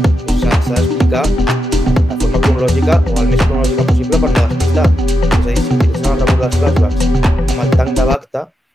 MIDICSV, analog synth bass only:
0, 0, Header, 1, 2, 480
1, 0, Start_track
1, 0, Tempo, 480000
1, 44, Time_signature, 4, 2, 24, 8
1, 8145, End_track
2, 0, Start_track
2, 0, Title_t, "Analog synth bass"
2, 0, Program_c, 0, 38
2, 284, Note_on_c, 0, 28, 102
2, 373, Note_off_c, 0, 28, 0
2, 425, Note_on_c, 0, 28, 82
2, 488, Note_off_c, 0, 28, 0
2, 764, Note_on_c, 0, 40, 83
2, 854, Note_off_c, 0, 40, 0
2, 1244, Note_on_c, 0, 28, 83
2, 1333, Note_off_c, 0, 28, 0
2, 1384, Note_on_c, 0, 28, 90
2, 1448, Note_off_c, 0, 28, 0
2, 1724, Note_on_c, 0, 28, 91
2, 1813, Note_off_c, 0, 28, 0
2, 1864, Note_on_c, 0, 26, 110
2, 1928, Note_off_c, 0, 26, 0
2, 2204, Note_on_c, 0, 28, 101
2, 2294, Note_off_c, 0, 28, 0
2, 2344, Note_on_c, 0, 28, 85
2, 2408, Note_off_c, 0, 28, 0
2, 2685, Note_on_c, 0, 40, 81
2, 3064, Note_on_c, 0, 28, 86
2, 3079, Note_off_c, 0, 40, 0
2, 3305, Note_on_c, 0, 26, 87
2, 3320, Note_off_c, 0, 28, 0
2, 3545, Note_on_c, 0, 31, 103
2, 3560, Note_off_c, 0, 26, 0
2, 3683, Note_off_c, 0, 31, 0
2, 4124, Note_on_c, 0, 28, 101
2, 4214, Note_off_c, 0, 28, 0
2, 4265, Note_on_c, 0, 28, 81
2, 4328, Note_off_c, 0, 28, 0
2, 4605, Note_on_c, 0, 40, 83
2, 4985, Note_on_c, 0, 28, 88
2, 5000, Note_off_c, 0, 40, 0
2, 5226, Note_on_c, 0, 26, 87
2, 5241, Note_off_c, 0, 28, 0
2, 5466, Note_on_c, 0, 31, 109
2, 5481, Note_off_c, 0, 26, 0
2, 5604, Note_off_c, 0, 31, 0
2, 6045, Note_on_c, 0, 28, 98
2, 6134, Note_off_c, 0, 28, 0
2, 6185, Note_on_c, 0, 28, 79
2, 6248, Note_off_c, 0, 28, 0
2, 6524, Note_on_c, 0, 40, 82
2, 6904, Note_on_c, 0, 28, 89
2, 6920, Note_off_c, 0, 40, 0
2, 7145, Note_on_c, 0, 26, 84
2, 7160, Note_off_c, 0, 28, 0
2, 7385, Note_on_c, 0, 31, 105
2, 7400, Note_off_c, 0, 26, 0
2, 7523, Note_off_c, 0, 31, 0
2, 7964, Note_on_c, 0, 28, 105
2, 8054, Note_off_c, 0, 28, 0
2, 8105, Note_on_c, 0, 28, 80
2, 8145, Note_off_c, 0, 28, 0
2, 8145, End_track
0, 0, End_of_file